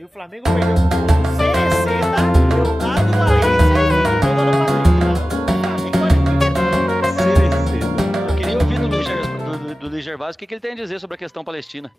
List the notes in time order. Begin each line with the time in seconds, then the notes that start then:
0.45 F2 F3 C4 E4 A4 C5 F5, pandeiro, tamborim, shaker, surdo
0.62 A4 C5 F5, pandeiro, tamborim, shaker
0.76 pandeiro, shaker, surdo
0.91 F2 C4 E4 A4 C5 F5, pandeiro, tamborim, shaker
1.08 C3 E4 A4 C5 F5, pandeiro, tamborim, shaker, surdo
1.24 A4 C5 F5, pandeiro, tamborim, shaker
1.39 C4 E4 A4 D5, muted cavaquinho stroke, pandeiro
1.54 F2 A4 C5 F5, pandeiro, tamborim, shaker
1.71 F3 C4 E4 A4 C5 F5, pandeiro, tamborim, shaker, surdo
1.86 A4 A#4 C5 F5, pandeiro, shaker
2.01 A4, muted cavaquinho stroke, pandeiro, tamborim, shaker
2.17 F2 C4 E4 F4 A4 C5 F5, pandeiro, tamborim, shaker
2.34 C3, pandeiro, shaker, surdo
2.49 C4 E4 A4 C5 F5, pandeiro, tamborim, shaker
2.65 E4 A4 C5 F5, pandeiro
2.79 F#3 B3 D#4 A4 C5 F5, pandeiro, shaker
2.97 G#2 F#4 G#4 B4 F#5, pandeiro, tamborim, shaker, surdo
3.13 G#4 B4 F#5, pandeiro, tamborim, shaker
3.27 G#4, pandeiro, shaker, surdo
3.42 G#2 F#3 B3 D#4 G#4 B4 F#5, pandeiro, tamborim, shaker
3.59 D#3 F#4 G#4 B4 F#5, pandeiro, tamborim, shaker, surdo
3.75 G#4 B4 C#5 F#5, pandeiro, tamborim, shaker
3.90 F#3 B3 D#4 B4, muted cavaquinho stroke, pandeiro
4.05 G#2 G#4 A#4 B4 F#5, pandeiro, tamborim, shaker
4.22 C#3 G#3 B3 F4 G#4 B4 C#5 F5, pandeiro, tamborim, shaker, surdo
4.38 B4 C#5 F5, pandeiro, shaker
4.53 muted cavaquinho stroke, pandeiro, tamborim
4.68 C#3 G#3 B3 F4 B4 C#5 F5, pandeiro, tamborim, shaker
4.85 G#2 F3, pandeiro, shaker, surdo
5.00 G#3 B3 F4 B4 C#5 F5, pandeiro, tamborim, shaker
5.15 F4 B4 C#5 F5, pandeiro, shaker
5.30 A#3 C#4 B4 C#5 F5, pandeiro, shaker
5.48 F#2 F#3 F#4 A#4 C#5 F5, pandeiro, tamborim, shaker, surdo
5.63 A#4 C#5 F5, pandeiro, tamborim, shaker
5.78 pandeiro, shaker
5.93 F3 F#3 A#3 C#4 A#4 C#5 F5, pandeiro, tamborim, shaker
6.10 C#3 F#4 A#4 C#5 F5, pandeiro, tamborim, shaker, surdo
6.26 A#4 C#5 F5, pandeiro, tamborim, shaker
6.40 F3 A#3 C#4 C#5, muted cavaquinho stroke, pandeiro, shaker
6.55 F#3 A#4 C5 C#5 F5, pandeiro, tamborim, shaker
6.72 F#2 A#3 C#4 F#4 A#4 C#5 F5, pandeiro, tamborim, shaker, surdo
6.88 A#4 C#5 F5, pandeiro, shaker
7.02 C5, muted cavaquinho stroke, pandeiro, tamborim, shaker
7.17 F3 F#3 A#3 C#4 A#4 C#5 F5, pandeiro, tamborim, shaker
7.35 C#3, pandeiro, shaker, surdo
7.51 F3 A#3 C#4 A#4 C#5 F5, pandeiro, tamborim, shaker
7.66 F#4 A#4 C#5 F5, pandeiro
7.81 F3 A#3 D4 A#4 C#5 F5, pandeiro, shaker
7.98 G2 G3 G4 A#4 D5 F5, pandeiro, tamborim, shaker, surdo
8.14 A#4 D5 F5, pandeiro, tamborim, shaker
8.28 pandeiro, surdo
8.43 F3 G3 A#3 D4 A#4 D5 F5, pandeiro, tamborim, shaker
8.60 D3 G4 A#4 D5 F5, pandeiro, tamborim, shaker, surdo
8.76 F3 A#3 D4 A#4 D5 F5, pandeiro, tamborim, shaker
8.91 D5, muted cavaquinho stroke, pandeiro
9.06 G3 A#3 E4 A#4 C5 D5 F5, pandeiro, tamborim, shaker
9.23 C3 E4 A#4 C5 E5, pandeiro, tamborim, shaker, surdo
9.39 A4 A#4 C5 E5, pandeiro, shaker
9.53 G3 A#3 E4 A#4, pandeiro, tamborim, shaker
9.68 C3 A#4 C5 E5, pandeiro, tamborim, shaker
9.85 G2 G3, pandeiro, shaker, surdo
10.01 G3 A#3 E4 A#4 C5 E5, pandeiro, tamborim, shaker
10.16 E4 A#4 C5 E5, surdo, pandeiro
10.31 G3 A#3 E4 A#4 C5 E5, pandeiro, shaker, surdo